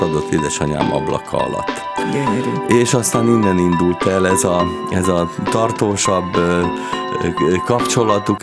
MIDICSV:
0, 0, Header, 1, 6, 480
1, 0, Start_track
1, 0, Key_signature, 1, "minor"
1, 0, Tempo, 582524
1, 1867, Time_signature, 4, 2, 24, 8
1, 6903, End_track
2, 0, Start_track
2, 0, Title_t, "Synth bell"
2, 0, Program_c, 0, 98
2, 316, Note_on_c, 0, 83, 82
2, 402, Note_off_c, 0, 83, 0
2, 667, Note_on_c, 0, 81, 85
2, 765, Note_off_c, 0, 81, 0
2, 1150, Note_on_c, 0, 83, 88
2, 1247, Note_off_c, 0, 83, 0
2, 1388, Note_on_c, 0, 83, 78
2, 1486, Note_off_c, 0, 83, 0
2, 1626, Note_on_c, 0, 81, 81
2, 1725, Note_off_c, 0, 81, 0
2, 1867, Note_on_c, 0, 83, 96
2, 1965, Note_off_c, 0, 83, 0
2, 2236, Note_on_c, 0, 83, 81
2, 2322, Note_off_c, 0, 83, 0
2, 2588, Note_on_c, 0, 86, 80
2, 2686, Note_off_c, 0, 86, 0
2, 2827, Note_on_c, 0, 83, 85
2, 2925, Note_off_c, 0, 83, 0
2, 3068, Note_on_c, 0, 83, 79
2, 3166, Note_off_c, 0, 83, 0
2, 3306, Note_on_c, 0, 86, 81
2, 3405, Note_off_c, 0, 86, 0
2, 3545, Note_on_c, 0, 83, 91
2, 3644, Note_off_c, 0, 83, 0
2, 3787, Note_on_c, 0, 84, 106
2, 3885, Note_off_c, 0, 84, 0
2, 4156, Note_on_c, 0, 84, 79
2, 4243, Note_off_c, 0, 84, 0
2, 4510, Note_on_c, 0, 83, 83
2, 4607, Note_off_c, 0, 83, 0
2, 4987, Note_on_c, 0, 84, 84
2, 5085, Note_off_c, 0, 84, 0
2, 5228, Note_on_c, 0, 84, 86
2, 5326, Note_off_c, 0, 84, 0
2, 5467, Note_on_c, 0, 83, 78
2, 5565, Note_off_c, 0, 83, 0
2, 5710, Note_on_c, 0, 84, 113
2, 5807, Note_off_c, 0, 84, 0
2, 6075, Note_on_c, 0, 84, 86
2, 6162, Note_off_c, 0, 84, 0
2, 6428, Note_on_c, 0, 86, 81
2, 6526, Note_off_c, 0, 86, 0
2, 6667, Note_on_c, 0, 84, 90
2, 6765, Note_off_c, 0, 84, 0
2, 6903, End_track
3, 0, Start_track
3, 0, Title_t, "Analog synth pad"
3, 0, Program_c, 1, 89
3, 0, Note_on_c, 1, 64, 81
3, 0, Note_on_c, 1, 74, 74
3, 0, Note_on_c, 1, 79, 73
3, 0, Note_on_c, 1, 83, 88
3, 3754, Note_off_c, 1, 79, 0
3, 3755, Note_off_c, 1, 74, 0
3, 3755, Note_off_c, 1, 83, 0
3, 3785, Note_on_c, 1, 78, 70
3, 3787, Note_on_c, 1, 72, 70
3, 3787, Note_on_c, 1, 81, 87
3, 6903, Note_off_c, 1, 64, 0
3, 6903, Note_off_c, 1, 72, 0
3, 6903, Note_off_c, 1, 78, 0
3, 6903, Note_off_c, 1, 81, 0
3, 6903, End_track
4, 0, Start_track
4, 0, Title_t, "Synth stab"
4, 0, Program_c, 2, 62
4, 0, Note_on_c, 2, 52, 96
4, 0, Note_on_c, 2, 59, 89
4, 0, Note_on_c, 2, 62, 89
4, 0, Note_on_c, 2, 67, 112
4, 613, Note_off_c, 2, 52, 0
4, 613, Note_off_c, 2, 59, 0
4, 615, Note_off_c, 2, 62, 0
4, 615, Note_off_c, 2, 67, 0
4, 664, Note_on_c, 2, 52, 82
4, 667, Note_on_c, 2, 59, 75
4, 668, Note_on_c, 2, 62, 75
4, 670, Note_on_c, 2, 67, 86
4, 888, Note_off_c, 2, 52, 0
4, 889, Note_off_c, 2, 59, 0
4, 890, Note_off_c, 2, 62, 0
4, 891, Note_off_c, 2, 67, 0
4, 1627, Note_on_c, 2, 52, 73
4, 1628, Note_on_c, 2, 59, 69
4, 1630, Note_on_c, 2, 62, 73
4, 1631, Note_on_c, 2, 67, 86
4, 1762, Note_off_c, 2, 52, 0
4, 1762, Note_off_c, 2, 59, 0
4, 1763, Note_off_c, 2, 62, 0
4, 1764, Note_off_c, 2, 67, 0
4, 1866, Note_on_c, 2, 52, 100
4, 1868, Note_on_c, 2, 59, 89
4, 1870, Note_on_c, 2, 62, 91
4, 1871, Note_on_c, 2, 67, 110
4, 2533, Note_off_c, 2, 52, 0
4, 2534, Note_off_c, 2, 59, 0
4, 2534, Note_off_c, 2, 62, 0
4, 2535, Note_off_c, 2, 67, 0
4, 2585, Note_on_c, 2, 52, 81
4, 2587, Note_on_c, 2, 59, 74
4, 2589, Note_on_c, 2, 62, 75
4, 2590, Note_on_c, 2, 67, 91
4, 2808, Note_off_c, 2, 52, 0
4, 2809, Note_off_c, 2, 59, 0
4, 2810, Note_off_c, 2, 62, 0
4, 2811, Note_off_c, 2, 67, 0
4, 3545, Note_on_c, 2, 52, 75
4, 3547, Note_on_c, 2, 59, 71
4, 3549, Note_on_c, 2, 62, 68
4, 3549, Note_on_c, 2, 67, 87
4, 3681, Note_off_c, 2, 52, 0
4, 3682, Note_off_c, 2, 59, 0
4, 3683, Note_off_c, 2, 62, 0
4, 3683, Note_off_c, 2, 67, 0
4, 3786, Note_on_c, 2, 52, 98
4, 3788, Note_on_c, 2, 57, 91
4, 3790, Note_on_c, 2, 60, 88
4, 3791, Note_on_c, 2, 66, 110
4, 4453, Note_off_c, 2, 52, 0
4, 4453, Note_off_c, 2, 57, 0
4, 4454, Note_off_c, 2, 60, 0
4, 4455, Note_off_c, 2, 66, 0
4, 4505, Note_on_c, 2, 52, 80
4, 4506, Note_on_c, 2, 57, 75
4, 4508, Note_on_c, 2, 60, 77
4, 4509, Note_on_c, 2, 66, 88
4, 4728, Note_off_c, 2, 52, 0
4, 4729, Note_off_c, 2, 57, 0
4, 4729, Note_off_c, 2, 60, 0
4, 4730, Note_off_c, 2, 66, 0
4, 5464, Note_on_c, 2, 52, 77
4, 5466, Note_on_c, 2, 57, 70
4, 5467, Note_on_c, 2, 60, 71
4, 5470, Note_on_c, 2, 66, 80
4, 5600, Note_off_c, 2, 52, 0
4, 5601, Note_off_c, 2, 57, 0
4, 5602, Note_off_c, 2, 60, 0
4, 5603, Note_off_c, 2, 66, 0
4, 5704, Note_on_c, 2, 52, 99
4, 5706, Note_on_c, 2, 57, 95
4, 5708, Note_on_c, 2, 60, 90
4, 5709, Note_on_c, 2, 66, 108
4, 6372, Note_off_c, 2, 52, 0
4, 6373, Note_off_c, 2, 57, 0
4, 6374, Note_off_c, 2, 60, 0
4, 6374, Note_off_c, 2, 66, 0
4, 6425, Note_on_c, 2, 52, 84
4, 6426, Note_on_c, 2, 57, 75
4, 6428, Note_on_c, 2, 60, 71
4, 6430, Note_on_c, 2, 66, 90
4, 6648, Note_off_c, 2, 52, 0
4, 6649, Note_off_c, 2, 57, 0
4, 6650, Note_off_c, 2, 60, 0
4, 6651, Note_off_c, 2, 66, 0
4, 6903, End_track
5, 0, Start_track
5, 0, Title_t, "Sub bass"
5, 0, Program_c, 3, 38
5, 0, Note_on_c, 3, 28, 119
5, 246, Note_off_c, 3, 28, 0
5, 317, Note_on_c, 3, 30, 98
5, 603, Note_off_c, 3, 30, 0
5, 666, Note_on_c, 3, 28, 91
5, 862, Note_off_c, 3, 28, 0
5, 906, Note_on_c, 3, 28, 91
5, 1205, Note_off_c, 3, 28, 0
5, 1274, Note_on_c, 3, 30, 94
5, 1469, Note_off_c, 3, 30, 0
5, 1627, Note_on_c, 3, 28, 97
5, 1731, Note_off_c, 3, 28, 0
5, 1866, Note_on_c, 3, 28, 96
5, 2062, Note_off_c, 3, 28, 0
5, 2235, Note_on_c, 3, 31, 103
5, 2327, Note_off_c, 3, 31, 0
5, 2587, Note_on_c, 3, 35, 83
5, 2782, Note_off_c, 3, 35, 0
5, 3547, Note_on_c, 3, 28, 91
5, 3742, Note_off_c, 3, 28, 0
5, 3787, Note_on_c, 3, 30, 100
5, 4086, Note_off_c, 3, 30, 0
5, 4156, Note_on_c, 3, 31, 92
5, 4442, Note_off_c, 3, 31, 0
5, 4506, Note_on_c, 3, 30, 101
5, 4702, Note_off_c, 3, 30, 0
5, 4746, Note_on_c, 3, 30, 90
5, 5045, Note_off_c, 3, 30, 0
5, 5114, Note_on_c, 3, 31, 90
5, 5309, Note_off_c, 3, 31, 0
5, 5467, Note_on_c, 3, 30, 87
5, 5571, Note_off_c, 3, 30, 0
5, 5707, Note_on_c, 3, 30, 116
5, 5902, Note_off_c, 3, 30, 0
5, 6076, Note_on_c, 3, 33, 96
5, 6167, Note_off_c, 3, 33, 0
5, 6427, Note_on_c, 3, 36, 92
5, 6622, Note_off_c, 3, 36, 0
5, 6903, End_track
6, 0, Start_track
6, 0, Title_t, "Drums"
6, 187, Note_on_c, 9, 42, 95
6, 269, Note_off_c, 9, 42, 0
6, 316, Note_on_c, 9, 36, 101
6, 399, Note_off_c, 9, 36, 0
6, 430, Note_on_c, 9, 42, 86
6, 512, Note_off_c, 9, 42, 0
6, 554, Note_on_c, 9, 42, 51
6, 636, Note_off_c, 9, 42, 0
6, 666, Note_on_c, 9, 36, 92
6, 667, Note_on_c, 9, 38, 120
6, 667, Note_on_c, 9, 42, 69
6, 748, Note_off_c, 9, 36, 0
6, 749, Note_off_c, 9, 42, 0
6, 750, Note_off_c, 9, 38, 0
6, 904, Note_on_c, 9, 42, 79
6, 906, Note_on_c, 9, 36, 96
6, 987, Note_off_c, 9, 42, 0
6, 989, Note_off_c, 9, 36, 0
6, 1032, Note_on_c, 9, 42, 54
6, 1114, Note_off_c, 9, 42, 0
6, 1146, Note_on_c, 9, 36, 96
6, 1149, Note_on_c, 9, 42, 78
6, 1229, Note_off_c, 9, 36, 0
6, 1231, Note_off_c, 9, 42, 0
6, 1386, Note_on_c, 9, 42, 77
6, 1387, Note_on_c, 9, 37, 92
6, 1387, Note_on_c, 9, 38, 120
6, 1468, Note_off_c, 9, 42, 0
6, 1470, Note_off_c, 9, 37, 0
6, 1470, Note_off_c, 9, 38, 0
6, 1515, Note_on_c, 9, 42, 49
6, 1598, Note_off_c, 9, 42, 0
6, 1627, Note_on_c, 9, 42, 74
6, 1710, Note_off_c, 9, 42, 0
6, 1866, Note_on_c, 9, 36, 124
6, 1866, Note_on_c, 9, 42, 81
6, 1948, Note_off_c, 9, 42, 0
6, 1949, Note_off_c, 9, 36, 0
6, 2107, Note_on_c, 9, 42, 94
6, 2189, Note_off_c, 9, 42, 0
6, 2236, Note_on_c, 9, 36, 104
6, 2318, Note_off_c, 9, 36, 0
6, 2348, Note_on_c, 9, 42, 81
6, 2430, Note_off_c, 9, 42, 0
6, 2472, Note_on_c, 9, 42, 55
6, 2555, Note_off_c, 9, 42, 0
6, 2586, Note_on_c, 9, 42, 69
6, 2669, Note_off_c, 9, 42, 0
6, 2825, Note_on_c, 9, 42, 73
6, 2827, Note_on_c, 9, 36, 95
6, 2907, Note_off_c, 9, 42, 0
6, 2909, Note_off_c, 9, 36, 0
6, 2952, Note_on_c, 9, 42, 56
6, 3035, Note_off_c, 9, 42, 0
6, 3069, Note_on_c, 9, 42, 77
6, 3151, Note_off_c, 9, 42, 0
6, 3306, Note_on_c, 9, 42, 76
6, 3308, Note_on_c, 9, 37, 96
6, 3308, Note_on_c, 9, 38, 113
6, 3388, Note_off_c, 9, 42, 0
6, 3390, Note_off_c, 9, 37, 0
6, 3390, Note_off_c, 9, 38, 0
6, 3436, Note_on_c, 9, 42, 49
6, 3518, Note_off_c, 9, 42, 0
6, 3547, Note_on_c, 9, 42, 76
6, 3548, Note_on_c, 9, 36, 84
6, 3630, Note_off_c, 9, 36, 0
6, 3630, Note_off_c, 9, 42, 0
6, 3787, Note_on_c, 9, 36, 125
6, 3787, Note_on_c, 9, 42, 79
6, 3869, Note_off_c, 9, 36, 0
6, 3869, Note_off_c, 9, 42, 0
6, 4027, Note_on_c, 9, 42, 93
6, 4109, Note_off_c, 9, 42, 0
6, 4156, Note_on_c, 9, 36, 110
6, 4239, Note_off_c, 9, 36, 0
6, 4269, Note_on_c, 9, 42, 86
6, 4351, Note_off_c, 9, 42, 0
6, 4392, Note_on_c, 9, 42, 55
6, 4475, Note_off_c, 9, 42, 0
6, 4506, Note_on_c, 9, 36, 94
6, 4507, Note_on_c, 9, 42, 70
6, 4508, Note_on_c, 9, 38, 125
6, 4588, Note_off_c, 9, 36, 0
6, 4589, Note_off_c, 9, 42, 0
6, 4590, Note_off_c, 9, 38, 0
6, 4745, Note_on_c, 9, 42, 75
6, 4747, Note_on_c, 9, 36, 97
6, 4827, Note_off_c, 9, 42, 0
6, 4829, Note_off_c, 9, 36, 0
6, 4872, Note_on_c, 9, 42, 54
6, 4955, Note_off_c, 9, 42, 0
6, 4987, Note_on_c, 9, 36, 90
6, 4989, Note_on_c, 9, 42, 75
6, 5069, Note_off_c, 9, 36, 0
6, 5071, Note_off_c, 9, 42, 0
6, 5226, Note_on_c, 9, 42, 81
6, 5228, Note_on_c, 9, 37, 98
6, 5228, Note_on_c, 9, 38, 118
6, 5308, Note_off_c, 9, 42, 0
6, 5310, Note_off_c, 9, 37, 0
6, 5310, Note_off_c, 9, 38, 0
6, 5355, Note_on_c, 9, 42, 50
6, 5438, Note_off_c, 9, 42, 0
6, 5467, Note_on_c, 9, 42, 79
6, 5550, Note_off_c, 9, 42, 0
6, 5706, Note_on_c, 9, 36, 126
6, 5707, Note_on_c, 9, 42, 79
6, 5789, Note_off_c, 9, 36, 0
6, 5790, Note_off_c, 9, 42, 0
6, 5836, Note_on_c, 9, 42, 57
6, 5918, Note_off_c, 9, 42, 0
6, 5947, Note_on_c, 9, 42, 91
6, 6029, Note_off_c, 9, 42, 0
6, 6076, Note_on_c, 9, 36, 102
6, 6158, Note_off_c, 9, 36, 0
6, 6189, Note_on_c, 9, 42, 84
6, 6272, Note_off_c, 9, 42, 0
6, 6312, Note_on_c, 9, 42, 51
6, 6395, Note_off_c, 9, 42, 0
6, 6426, Note_on_c, 9, 38, 117
6, 6426, Note_on_c, 9, 42, 68
6, 6508, Note_off_c, 9, 38, 0
6, 6508, Note_off_c, 9, 42, 0
6, 6903, End_track
0, 0, End_of_file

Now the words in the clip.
adott édesanyám ablaka alatt. Gyönyörű. És aztán innen indult el ez a, ez a tartósabb kapcsolatuk,